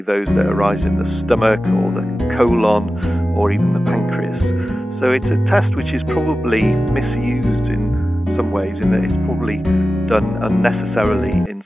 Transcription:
0.26 0.77 D#2 medium
0.26 1.34 D#3 soft
0.26 0.77 F#3 soft
0.26 0.77 C#4 soft
0.26 0.77 F4 medium
0.81 1.36 D#2 medium
0.81 1.36 F#3 soft
0.81 1.36 C#4 soft
0.81 1.37 F4 medium
1.36 2.15 A#1 medium
1.36 2.44 A#2 soft
1.64 2.15 F#3 soft
1.64 2.15 C#4 soft
1.64 2.15 F4 medium
2.19 2.45 D#2 medium
2.19 2.98 B3 soft
2.19 2.98 D#4 soft
2.19 2.98 G#4 medium
2.47 2.99 F2 medium
2.47 3.54 F3 soft
3.03 3.58 F2 medium
3.03 3.81 B3 soft
3.03 3.81 D#4 soft
3.03 3.82 G#4 soft
3.58 4.36 B2 medium
3.58 4.66 F3 soft
3.86 4.36 B3 medium
3.86 4.36 D#4 medium
3.86 4.37 G#4 medium
4.40 4.66 F#2 medium
4.40 5.19 B3 medium
4.40 5.19 F#4 soft
4.40 5.20 A#4 medium
4.68 5.19 G#2 medium
4.68 5.76 G#3 soft
5.22 5.77 G#2 medium
5.22 6.02 B3 soft
5.22 6.02 F#4 soft
5.22 6.02 A#4 medium
5.77 6.57 D#2 medium
5.77 6.86 D#3 medium
6.07 6.57 B3 medium
6.07 6.58 F#4 medium
6.07 6.58 A#4 medium
6.60 6.86 B1 medium
6.60 7.40 G#3 medium
6.60 7.40 D4 medium
6.60 7.40 F#4 medium
6.87 7.39 A#1 medium
6.87 7.96 A#2 soft
7.43 7.98 A#1 medium
7.43 8.23 G#3 soft
7.43 8.23 D4 soft
7.43 8.23 F#4 medium
7.98 8.78 F2 medium
8.26 8.78 G#3 soft
8.26 8.78 D4 medium
8.26 8.78 F#4 medium
8.82 9.08 A#1 medium
8.82 9.61 F#3 medium
8.82 9.61 C#4 medium
8.82 9.61 F4 medium
9.09 9.61 D#2 medium
9.09 10.18 D#3 soft
9.65 10.21 D#2 medium
9.65 10.44 F#3 soft
9.65 10.44 C#4 soft
9.65 10.44 F4 medium
10.20 11.00 A#1 medium
10.20 11.29 A#2 soft
10.49 11.00 F#3 medium
10.49 11.00 C#4 medium
10.49 11.00 F4 medium
11.04 11.29 D#2 medium
11.04 11.46 B3 medium
11.04 11.46 D#4 soft
11.04 11.46 G#4 medium
11.32 11.46 F2 medium
11.32 11.46 F3 soft

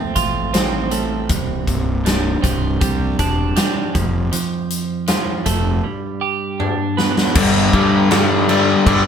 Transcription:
0.00 0.16 F2 medium
0.00 0.92 F3 medium
0.00 0.90 A3 medium
0.00 0.53 C4 medium
0.16 1.30 A1 medium
0.16 1.29 F4 medium
0.16 kick medium
0.16 closed hi-hat medium
0.54 3.22 C4 medium
0.54 snare loud
0.54 closed hi-hat medium
0.91 1.29 A3 medium
0.91 closed hi-hat medium
1.29 1.64 C1 loud
1.29 3.19 C2 medium
1.29 kick loud
1.29 closed hi-hat medium
1.67 2.35 C1 medium
1.67 kick medium
1.67 closed hi-hat medium
2.05 3.95 G2 medium
2.05 snare medium
2.05 closed hi-hat medium
2.43 2.77 C1 medium
2.43 3.95 C3 medium
2.43 kick medium
2.43 closed hi-hat medium
2.81 3.15 C2 medium
2.81 3.56 G3 medium
2.81 kick loud
2.81 closed hi-hat medium
3.19 3.53 E1 medium
3.19 3.95 D4 medium
3.19 kick medium
3.19 closed hi-hat medium
3.56 3.97 G3 medium
3.56 snare medium
3.56 closed hi-hat medium
3.94 4.29 F1 medium
3.94 4.31 F2 medium
3.94 kick medium
3.94 closed hi-hat medium
4.32 5.83 F2 medium
4.32 closed hi-hat medium
4.70 closed hi-hat medium
5.08 5.84 F3 medium
5.08 snare loud
5.08 closed hi-hat medium
5.46 5.80 F1 medium
5.46 5.84 A3 medium
5.46 kick medium
5.46 closed hi-hat medium
5.84 7.35 G2 medium
6.21 7.35 G4 medium
6.60 7.35 D4 medium
6.60 high tom medium
6.97 7.35 B3 medium
6.97 snare medium
7.17 snare medium
7.35 7.69 G1 loud
7.35 7.72 G2 medium
7.35 7.72 D3 loud
7.35 7.73 G3 loud
7.35 kick loud
7.35 crash loud
7.35 crash medium
7.73 8.74 G2 medium
7.73 8.10 G2 medium
7.73 8.10 D3 medium
7.73 8.11 G3 medium
7.73 kick medium
7.73 crash medium
8.11 8.47 G2 loud
8.11 8.48 D3 loud
8.11 8.48 G3 loud
8.11 snare loud
8.11 crash medium
8.48 8.85 G2 medium
8.48 8.85 D3 medium
8.48 8.86 G3 medium
8.48 crash medium
8.86 9.07 G1 loud
8.86 9.07 G2 medium
8.86 9.07 D3 medium
8.86 9.07 G3 medium
8.86 kick loud
8.86 crash medium

